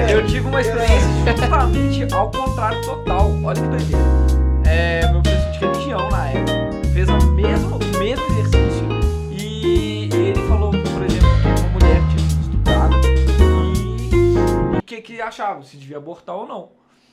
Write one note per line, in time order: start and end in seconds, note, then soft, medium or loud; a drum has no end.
0.00 0.12 C#2 medium
0.00 0.26 B3 medium
0.00 0.26 D#4 medium
0.00 0.26 F4 medium
0.00 0.27 G#4 medium
0.15 0.27 G#2 medium
0.15 0.53 G#4 medium
0.28 0.84 G#1 medium
0.28 kick soft
0.28 open hi-hat soft
0.53 0.78 A#4 medium
0.64 closed hi-hat soft
0.80 0.89 A#4 medium
0.88 1.00 G#2 medium
0.88 1.23 B4 medium
0.88 kick medium
0.88 ride medium
1.00 1.34 C#2 medium
1.00 1.23 B3 medium
1.00 1.23 D#4 medium
1.00 1.23 F4 soft
1.00 1.23 G#4 medium
1.26 1.39 A#4 medium
1.37 1.71 C2 medium
1.37 1.61 G#4 medium
1.37 closed hi-hat soft
1.60 1.74 F4 medium
1.60 open hi-hat soft
1.73 2.29 G#1 medium
1.73 2.08 C#4 medium
1.73 kick soft
1.73 open hi-hat soft
2.09 2.18 C#5 medium
2.09 closed hi-hat soft
2.33 2.68 C5 medium
2.33 muted upright bass stroke soft
2.33 open hi-hat soft
2.46 3.02 G#1 medium
2.46 kick soft
2.46 open hi-hat soft
2.71 3.08 A#4 medium
2.83 closed hi-hat soft
3.07 3.19 A1 medium
3.07 5.07 G#4 medium
3.19 3.88 D#2 medium
3.19 kick soft
3.19 open hi-hat soft
3.55 3.77 A#3 medium
3.55 3.77 C4 medium
3.55 3.77 D#4 soft
3.55 3.77 F#4 medium
3.55 closed hi-hat soft
3.79 snare soft
3.79 open hi-hat soft
3.92 4.61 C2 medium
3.92 4.94 A#3 medium
3.92 4.94 C4 medium
3.92 4.94 D#4 medium
3.92 4.94 F#4 medium
3.92 kick soft
3.92 open hi-hat soft
4.28 closed hi-hat soft
4.65 4.99 D#2 medium
4.65 kick soft
4.65 open hi-hat soft
5.01 5.35 C#2 medium
5.01 5.09 F5 medium
5.01 closed hi-hat soft
5.25 5.62 D#5 medium
5.25 snare medium
5.25 ride medium
5.38 6.07 D#2 medium
5.62 5.73 G3 medium
5.62 5.73 A#3 medium
5.62 5.74 C#4 medium
5.62 5.74 F4 medium
5.62 5.95 C#5 medium
5.74 closed hi-hat soft
5.99 6.35 C5 medium
6.10 6.66 A#1 medium
6.10 kick soft
6.10 open hi-hat soft
6.34 6.81 G3 medium
6.34 6.81 A#3 medium
6.34 6.81 C#4 medium
6.34 6.81 D#4 medium
6.34 6.40 A#4 medium
6.47 6.71 D#5 medium
6.47 closed hi-hat soft
6.71 7.07 C#5 medium
6.71 muted upright bass stroke soft
6.83 7.17 C#2 medium
6.83 kick soft
6.83 open hi-hat soft
7.07 7.18 G#3 medium
7.07 7.19 B3 medium
7.07 7.19 D#4 medium
7.07 7.19 F4 medium
7.07 7.45 B4 medium
7.19 7.53 D2 medium
7.19 closed hi-hat soft
7.43 7.54 G#3 medium
7.43 7.55 B3 medium
7.43 7.55 D#4 medium
7.43 7.55 G#4 medium
7.43 7.81 A#4 medium
7.56 8.12 G#1 medium
7.56 kick soft
7.56 open hi-hat soft
7.80 7.92 G#4 medium
7.80 snare soft
7.93 8.00 C#5 medium
7.93 closed hi-hat soft
8.16 8.54 C5 medium
8.16 muted upright bass stroke soft
8.16 open hi-hat soft
8.29 8.63 G#1 medium
8.29 kick soft
8.29 open hi-hat soft
8.52 8.99 A#3 medium
8.52 9.00 C4 soft
8.52 9.00 D#4 medium
8.52 9.00 F#4 medium
8.52 8.90 A#4 medium
8.52 kick medium
8.52 ride medium
8.65 8.99 A1 medium
8.90 9.64 G#4 medium
9.02 9.71 D#2 medium
9.02 kick soft
9.02 open hi-hat soft
9.39 closed hi-hat soft
9.62 9.77 F4 medium
9.62 open hi-hat soft
9.75 10.31 G#2 medium
9.75 10.13 D#4 medium
9.75 kick soft
9.75 open hi-hat soft
10.11 10.47 A#3 medium
10.11 10.48 C4 medium
10.11 10.48 D#4 medium
10.11 10.19 F4 medium
10.11 10.48 F#4 medium
10.11 closed hi-hat soft
10.35 10.47 A#2 medium
10.35 10.81 G4 medium
10.35 open hi-hat soft
10.47 10.93 D#2 medium
10.47 high tom soft
10.72 11.23 A#4 medium
10.72 high tom medium
10.84 11.05 A#3 medium
10.84 11.05 C#4 soft
10.84 11.06 F4 soft
10.84 11.06 G4 medium
10.84 snare medium
10.96 11.07 C#2 soft
11.08 11.19 A1 medium
11.08 snare medium
11.21 11.90 G#1 medium
11.21 11.29 C5 loud
11.21 kick medium
11.21 crash medium
11.44 11.55 F#3 medium
11.44 11.55 A#3 medium
11.44 11.55 C4 medium
11.44 11.56 D#4 medium
11.44 11.56 G#4 medium
11.44 11.81 D#5 loud
11.57 closed hi-hat medium
11.80 11.92 F#3 medium
11.80 11.92 A#3 medium
11.80 11.92 C4 medium
11.80 11.92 D#4 medium
11.80 11.92 F4 medium
11.80 12.51 C5 medium
11.80 kick medium
11.80 ride medium
11.93 12.38 D#2 medium
12.17 snare soft
12.29 closed hi-hat medium
12.42 12.53 C2 medium
12.53 12.65 G1 medium
12.66 13.35 C2 medium
12.66 12.87 F#3 medium
12.66 12.87 A#3 medium
12.66 12.87 C4 medium
12.66 12.87 D#4 medium
12.66 12.88 G#4 medium
12.66 12.74 D#5 loud
12.66 kick soft
12.66 open hi-hat soft
12.92 13.04 C5 medium
13.02 13.27 A#4 medium
13.02 closed hi-hat medium
13.15 snare soft
13.27 13.40 G#4 medium
13.27 snare soft
13.27 open hi-hat soft
13.38 13.72 D#2 medium
13.38 13.60 F#3 medium
13.38 13.60 A#3 medium
13.38 13.60 C4 medium
13.38 13.61 D#4 medium
13.38 13.61 F#4 medium
13.38 14.12 F#4 medium
13.38 kick soft
13.38 open hi-hat soft
13.74 14.08 A#1 medium
13.74 closed hi-hat medium
13.98 open hi-hat soft
14.11 14.56 G#1 medium
14.11 14.80 F4 medium
14.11 kick soft
14.11 open hi-hat soft
14.35 14.69 F#3 medium
14.35 14.69 A#3 medium
14.35 14.69 C4 medium
14.35 14.70 D#4 medium
14.35 14.70 G#4 medium
14.47 closed hi-hat medium
14.59 14.71 C2 medium
14.71 14.80 A1 medium
14.71 14.80 F#3 medium
14.71 14.80 A#3 medium
14.71 14.80 C4 medium
14.71 14.80 D#4 medium
14.71 14.80 F#4 medium